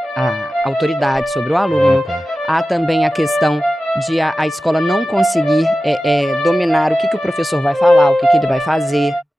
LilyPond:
\new Staff \with { instrumentName = "Violin section" } { \time 4/4 \key d \minor \tempo 4 = 156 d''4~ d''16 f''8 e''8. d''4. | c''4~ c''16 f''8 e''16 d''8 e''8 f''4 | d''4~ d''16 f''8 e''8. d''4. | d''4~ d''16 f''8 e''16 d''8 e''8 f''4 |
d''4~ d''16 f''8 e''8. d''4. | c''4~ c''16 f''8 e''16 d''8 e''8 f''4 | }